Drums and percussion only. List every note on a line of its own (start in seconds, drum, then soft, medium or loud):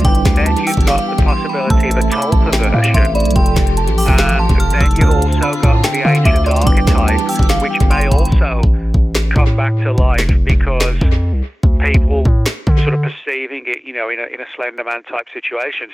0.05 kick loud
0.05 closed hi-hat medium
0.15 closed hi-hat medium
0.25 kick loud
0.25 snare loud
0.25 clap medium
0.25 closed hi-hat loud
0.36 closed hi-hat medium
0.46 closed hi-hat medium
0.57 closed hi-hat medium
0.67 closed hi-hat medium
0.67 open hi-hat medium
0.74 kick medium
0.74 closed hi-hat medium
0.81 closed hi-hat medium
0.87 snare loud
0.87 clap loud
0.87 closed hi-hat medium
0.98 closed hi-hat medium
1.18 kick medium
1.18 closed hi-hat medium
1.70 kick loud
1.70 closed hi-hat medium
1.80 closed hi-hat medium
1.91 closed hi-hat loud
2.01 closed hi-hat medium
2.12 closed hi-hat medium
2.22 closed hi-hat medium
2.32 kick loud
2.32 closed hi-hat medium
2.53 snare loud
2.53 clap loud
2.53 closed hi-hat medium
2.63 closed hi-hat medium
2.84 closed hi-hat medium
2.94 kick medium
2.94 closed hi-hat medium
3.05 closed hi-hat medium
3.15 closed hi-hat soft
3.20 closed hi-hat medium
3.25 closed hi-hat medium
3.31 closed hi-hat medium
3.36 kick loud
3.36 closed hi-hat medium
3.46 closed hi-hat medium
3.56 kick loud
3.56 snare loud
3.56 clap medium
3.56 closed hi-hat medium
3.67 closed hi-hat medium
3.77 closed hi-hat medium
3.88 closed hi-hat medium
3.98 open hi-hat medium
4.08 kick medium
4.18 snare loud
4.18 clap loud
4.18 closed hi-hat medium
4.29 closed hi-hat medium
4.49 kick medium
4.49 closed hi-hat medium
4.60 closed hi-hat medium
4.70 closed hi-hat medium
4.81 kick medium
4.81 closed hi-hat soft
4.86 closed hi-hat medium
4.91 closed hi-hat medium
4.96 closed hi-hat medium
5.01 kick loud
5.01 closed hi-hat medium
5.11 closed hi-hat medium
5.22 closed hi-hat loud
5.33 closed hi-hat medium
5.43 closed hi-hat medium
5.53 closed hi-hat medium
5.63 kick loud
5.63 closed hi-hat medium
5.84 snare loud
5.84 clap loud
5.84 closed hi-hat medium
5.94 closed hi-hat medium
6.15 closed hi-hat medium
6.25 kick medium
6.25 closed hi-hat medium
6.36 closed hi-hat medium
6.46 closed hi-hat soft
6.51 closed hi-hat soft
6.56 closed hi-hat medium
6.62 closed hi-hat medium
6.67 kick loud
6.67 closed hi-hat medium
6.77 closed hi-hat medium
6.87 kick loud
6.87 snare loud
6.87 clap medium
6.87 closed hi-hat medium
6.98 closed hi-hat medium
7.08 closed hi-hat medium
7.18 closed hi-hat medium
7.29 closed hi-hat medium
7.29 open hi-hat medium
7.36 kick medium
7.36 closed hi-hat medium
7.43 closed hi-hat medium
7.49 snare loud
7.49 clap loud
7.49 closed hi-hat medium
7.60 closed hi-hat medium
7.80 kick medium
7.80 closed hi-hat medium
7.91 closed hi-hat medium
8.01 closed hi-hat medium
8.12 kick medium
8.12 closed hi-hat medium
8.18 closed hi-hat medium
8.25 closed hi-hat medium
8.32 kick loud
8.63 kick loud
8.94 kick medium
9.15 snare loud
9.15 clap loud
9.36 kick loud
9.98 kick loud
10.19 snare loud
10.19 clap medium
10.29 kick loud
10.49 kick loud
10.81 snare loud
10.81 clap loud
11.01 kick loud
11.63 kick loud
11.94 kick loud
12.25 kick loud
12.46 snare loud
12.46 clap loud
12.67 kick loud